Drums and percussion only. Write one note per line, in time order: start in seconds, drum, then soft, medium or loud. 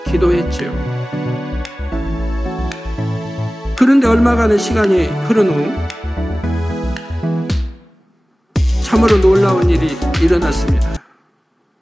0.59 finger snap loud
1.65 finger snap loud
2.72 finger snap loud
3.78 finger snap loud
4.84 finger snap loud
5.90 finger snap loud
6.97 finger snap loud
7.50 kick loud
7.50 snare medium
8.56 kick loud
8.56 crash loud
8.56 shaker medium
8.69 closed hi-hat medium
8.69 shaker soft
8.69 shaker medium
8.82 open hi-hat medium
8.82 shaker medium
8.96 closed hi-hat medium
8.96 shaker medium
9.09 kick loud
9.09 snare medium
9.09 clap loud
9.09 shaker medium
9.22 closed hi-hat medium
9.22 shaker medium
9.35 open hi-hat medium
9.35 shaker soft
9.49 closed hi-hat medium
9.49 shaker medium
9.62 kick loud
9.62 shaker medium
9.75 closed hi-hat soft
9.75 shaker soft
9.89 open hi-hat medium
9.89 shaker soft
10.02 closed hi-hat medium
10.02 shaker medium
10.02 shaker soft
10.14 kick loud
10.14 snare medium
10.14 clap loud
10.14 shaker medium
10.28 closed hi-hat medium
10.28 shaker medium
10.28 shaker soft
10.42 open hi-hat medium
10.42 shaker medium
10.55 closed hi-hat medium
10.55 shaker medium
10.68 kick loud
10.68 shaker medium
10.81 closed hi-hat medium
10.81 shaker medium
10.81 shaker soft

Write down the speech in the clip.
기도했지요. 그런데 얼마간의 시간이 흐른 후 참으로 놀라운 일이 일어났습니다.